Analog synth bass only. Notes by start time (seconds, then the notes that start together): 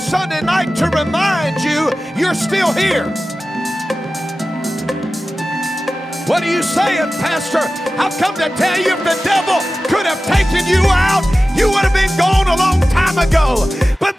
0.07 D1
0.43 E1
0.82 E2
1.31 E1
1.67 E1
2.06 E1
2.41 E1
2.80 E2
3.30 E1
3.65 E1
4.04 D1
4.39 E1
4.78 E2
5.28 E1
5.63 E1
6.02 D1
6.37 E1
6.76 E2
7.26 E1
7.61 E1
8.00 D1
8.35 E1
8.75 E2
9.24 E1
9.59 E2
9.99 E1
10.34 E1
10.73 E2
11.23 E1
11.58 E1
11.97 D1
12.33 E1
12.72 E2
13.21 E1
13.57 E1